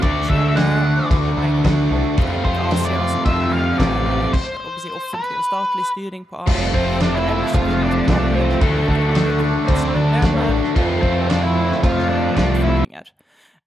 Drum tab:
CC |----------------|----------------|x---------------|x---------------|
RD |b---b---b---b---|b---b---b---b---|----------------|----b---b---b---|
SD |----o-------o---|----o--o----o---|----------------|----o----o--o--o|
BD |o-o-----o---o---|o-o-----o---o---|o---------------|o-o-----o---o---|

CC |----------------|----------------|
RD |b---b---b---b---|b---b---b---b---|
SD |----o----o--o--o|----o--o-o--o---|
BD |o-o-----o---o---|o-o-----o---o---|